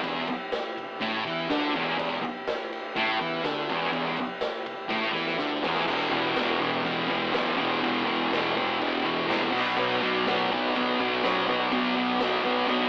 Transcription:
Already playing: G4 B4 E5
0.03 E1 E2, kick, ride
0.27 muted fingered electric bass stroke, muted distorted electric guitar stroke, ride
0.52 snare, ride, tambourine
0.77 kick, ride
1.01 A1 A2, kick, ride
1.25 E2 E3, ride
1.49 D2 D3, snare, ride, tambourine
1.74 E1 E2, ride
1.98 E1 E2 G4 B4 E5, kick, ride
2.21 muted distorted electric guitar stroke, muted fingered electric bass stroke, kick, ride
2.47 snare, ride, tambourine
2.73 ride
2.96 A1 A2, kick, ride
3.19 E2 E3, ride
3.43 D2 D3, snare, ride, tambourine
3.69 E1 E2, ride
3.92 E1 E2, kick, ride
4.17 muted fingered electric bass stroke, muted distorted electric guitar stroke, ride
4.41 snare, ride, tambourine
4.66 kick, ride
4.89 A1 A2, kick, snare
5.12 E2 E3, snare
5.27 snare
5.37 D2 D3, snare, tambourine
5.61 E1 E2, snare
5.75 snare
5.87 E1 E2 B2 E3 G4, kick, crash
5.92 B4 E5
6.09 E1 E2 B2 E3
6.34 E1 E2 B2 E3, snare, tambourine, crash
6.60 E1 E2 B2 E3, kick
6.84 A1 E2 B2 E3, kick, crash
7.08 E1 E2 B2 E3, kick
7.31 B1 E2 B2 E3, snare, tambourine, crash
7.57 E1 E2 B2 E3
7.81 E1 E2 B2 E3, kick, crash
8.06 E1 E2 B2 E3
8.32 E1 E2 B2 E3, snare, tambourine, crash
8.56 E1 E2 B2 E3, kick
8.79 E1 E2 B2 E3, kick, crash
9.03 E1 E2 B2 E3, kick
9.27 C2 E2 B2 E3, snare, tambourine, crash
9.51 B1 B2 F#3 B3 F#4 B4, kick
9.56 D5, crash
9.77 B1 B2 F#3 B3, crash
10.01 B1 B2 F#3 B3
10.26 B1 B2 F#3 B3, snare, tambourine, crash
10.51 B1 B2 F#3 B3, kick
10.75 E2 B2 F#3 B3, kick, crash
10.99 B1 B2 F#3 B3, kick
11.22 F#2 B2 F#3 B3, snare, tambourine, crash
11.47 B1 B2 F#3 B3
11.72 B1 B2 F#3 B3, kick, crash
11.96 B1 B2 F#3 B3
12.20 B1 B2 F#3 B3, snare, tambourine, crash
12.43 B1 B2 F#3 B3, kick
12.68 B1 B2 F#3 B3, kick, crash

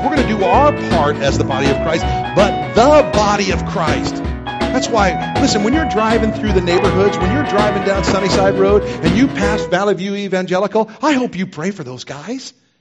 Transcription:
Already playing: F#2 F#5
0.02 B2 F#3, muted upright bass stroke, snare
0.16 B1 B2 D#3 G#3 A3 B3 F#4 C#5, kick, snare, hi-hat pedal
0.39 B2 G#3 B3 F#4 B4, muted upright bass stroke, snare
0.53 A1 A2 E3 A4, kick, snare
0.76 A2 E3, muted upright bass stroke, snare
0.89 G#1 A2 E3 F#3 A3 C#4 E4, kick, snare, hi-hat pedal
1.13 A2 F#3 C#4 E4, muted upright bass stroke, snare
1.27 A1 G#2 A2 E3, kick, snare
1.50 A2 E3 G#5, muted upright bass stroke, snare
1.64 C#2 A2 F#3 E5, kick, snare, hi-hat pedal
1.87 A2 F#3 C#5, muted upright bass stroke, snare
2.01 B1 B2 F#3 F#5, kick, snare
2.24 B2 F#3 G#5, muted upright bass stroke, snare
2.38 A1 B2 D#3 G#3 A3 B3 F#4 F#5, kick, snare, hi-hat pedal
2.61 B2 G#3 B3 F#4 C#5, muted upright bass stroke, snare
2.75 C#2 F#2 B2 F#3 F#5, kick, snare
2.98 B2 F#3 D#5, muted upright bass stroke, snare
3.13 D#2 B2 D#3 G#3 A3 B3 F#4, kick, snare, hi-hat pedal
3.36 B2 G#3 B3 F#4, muted upright bass stroke, snare
3.49 E2 B2, kick, snare
3.72 E2 B2, muted upright bass stroke, snare
3.86 E2 F#2 C#3 E3 G#3 B3 E4, kick, snare, hi-hat pedal
4.10 E2 C#3, muted upright bass stroke, snare
4.24 E2 G#2 B2, kick, snare
4.46 E2 B2 G#5, muted upright bass stroke, snare
4.60 E2 C#3 E3 G#3 B3 E4 E5, kick, snare, hi-hat pedal
4.83 E2 C#3 B3 E4 C#5, muted upright bass stroke, snare
4.97 E2 G#2 B2 F#5, kick, snare
5.21 E2 B2 G#5, muted upright bass stroke, snare
5.35 E2 F#2 C#3 E3 G#3 B3 E4 F#5, kick, snare, hi-hat pedal
5.58 E2 C#3 B3 E4 C#5, muted upright bass stroke, snare
5.72 E2 G#2 B2 F#5, kick, snare
5.96 E2 B2 E5, muted upright bass stroke, snare
6.10 C#2 E2 A2 C#3, kick, snare, hi-hat pedal
6.32 E2 C#3, muted upright bass stroke, snare
6.47 B1 B2 F#3, kick, snare
6.69 B2 F#3 B4 G#5, muted upright bass stroke, snare
6.83 G#1 B2 D#3 G#3 A3 B3 F#4 B4 G#5, kick, snare, hi-hat pedal
7.06 B2 G#3 B3 F#4 B4 G#5, muted upright bass stroke, snare
7.20 A1 F#2 B2 F#3 A4 F#5, kick, snare
7.43 B2 F#3 A4 F#5, muted upright bass stroke, snare
7.57 B1 B2 D#3 G#3 A3 B3 F#4 A4 F#5, kick, snare, hi-hat pedal
7.80 B2 G#3 B3 F#4 A4 C#5, muted upright bass stroke, snare
7.94 E2 B2 E4 C#5, kick, snare
8.17 E2 B2 E4 C#5, muted upright bass stroke, snare
8.31 E1 E2 C#3 E3 G#3 B3 E4 B4, kick, snare, hi-hat pedal
8.53 E2 C#3 B3 E4, muted upright bass stroke, snare
8.67 G#1 E2 B2, kick, snare
8.81 snare
8.90 E2 B2, muted upright bass stroke, snare
9.04 F#1 E2 C#3 E3 G#3 B3 E4, kick, snare, hi-hat pedal
9.26 E2 C#3 B3 E4, muted upright bass stroke, snare
9.41 E2 B2 E3 G#3 B3 E4 G#4 B4, kick, crash

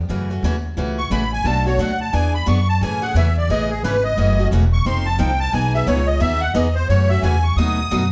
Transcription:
0.09 F#2 C#3 E3 A3 C#4 F#4
0.30 A3 C#4 F#4
0.43 D#2 C#3 E3 A3 C#4 F#4
0.77 C#2 C#3 E3 A3 C#4 F#4
0.98 C#6
1.10 A1 C#3 E3 A3 C#4 F#4 B5
1.33 G#5
1.44 B1 B2 F#3 A3 D4 F#4 A5
1.66 A3 D4 F#4 C#5
1.78 D2 B2 F#3 A3 D4 F#4 F#5
2.01 A5
2.13 E2 E3 B3 D4 G#4 G#5
2.35 B5
2.46 F#2 E3 B3 D4 G#4 C#6
2.69 A5
2.81 A2 C#3 E3 A3 C#4 G#4 G#5
3.02 A3 C#4 G#4 F#5
3.14 E2 C#3 E3 A3 C#4 G#4 E5
3.38 D5
3.49 A1 C#3 E3 A3 C#4 G#4 D#5
3.70 G#4
3.83 G#1 C#3 E3 A3 C#4 G#4 B4
4.04 D#5
4.17 F#1 C#3 E3 A3 C#4 F#4
4.39 A3 C#4 F#4
4.51 E1 C#3 E3 A3 C#4 F#4
4.73 C#6
4.85 F1 F3 C4 D#4 A4 C6
5.06 A5
5.19 C2 F3 C4 D#4 A4 G5
5.40 A5
5.53 B1 E3 B3 D#4 G#4 G#5
5.75 B3 D#4 G#4 E5
5.87 C#2 E3 B3 D#4 G#4 C#5
6.07 D#5
6.20 D#2 E3 B3 D#4 G#4 E5
6.41 F#5
6.54 E2 E3 B3 D#4 G#4 D#5
6.75 C5
6.89 F#2 C#3 E3 A3 C#4 F#4 C#5
7.09 A3 C#4 F#4 E5
7.22 E2 C#3 E3 A3 C#4 F#4 G#5
7.44 C#6
7.56 D#2 B2 F#3 A3 D#4 F#4 D#6
7.91 F#2 B2 F#3 A3 D#4 F#4

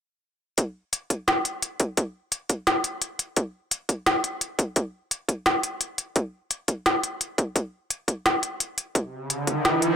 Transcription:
0.58 kick, closed hi-hat
0.93 closed hi-hat
1.10 kick, closed hi-hat
1.28 snare, closed hi-hat
1.45 closed hi-hat
1.62 closed hi-hat
1.80 kick, closed hi-hat
1.97 kick, closed hi-hat
2.32 closed hi-hat
2.50 kick, closed hi-hat
2.67 snare, closed hi-hat
2.84 closed hi-hat
3.02 closed hi-hat
3.19 closed hi-hat
3.37 kick, closed hi-hat
3.71 closed hi-hat
3.89 kick, closed hi-hat
4.06 snare, closed hi-hat
4.24 closed hi-hat
4.41 closed hi-hat
4.59 kick, closed hi-hat
4.76 kick, closed hi-hat
5.11 closed hi-hat
5.29 kick, closed hi-hat
5.46 snare, closed hi-hat
5.63 closed hi-hat
5.81 closed hi-hat
5.98 closed hi-hat
6.16 kick, closed hi-hat
6.51 closed hi-hat
6.68 kick, closed hi-hat
6.86 snare, closed hi-hat
7.04 closed hi-hat
7.21 closed hi-hat
7.38 kick, closed hi-hat
7.56 kick, closed hi-hat
7.90 closed hi-hat
8.08 kick, closed hi-hat
8.26 snare, closed hi-hat
8.43 closed hi-hat
8.60 closed hi-hat
8.78 closed hi-hat
8.95 kick, closed hi-hat, riser
9.30 closed hi-hat
9.47 kick, closed hi-hat
9.65 snare, closed hi-hat
9.82 closed hi-hat

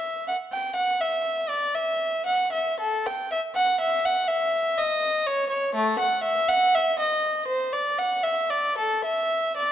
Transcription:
Already playing: E5
0.28 F#5
0.52 G5
0.76 F#5
1.00 E5
1.49 D5
1.75 E5
2.26 F#5
2.52 E5
2.80 A4
3.06 G5
3.32 E5
3.55 F#5
3.80 E5
4.05 F#5
4.28 E5
4.78 D#5
5.27 C#5
5.49 C#5
5.75 A3
5.99 F#5
6.24 E5
6.48 F#5
6.75 E5
6.99 D#5
7.48 C5
7.73 D5
7.99 F#5
8.23 E5
8.50 D5
8.78 A4
9.05 E5
9.57 D5

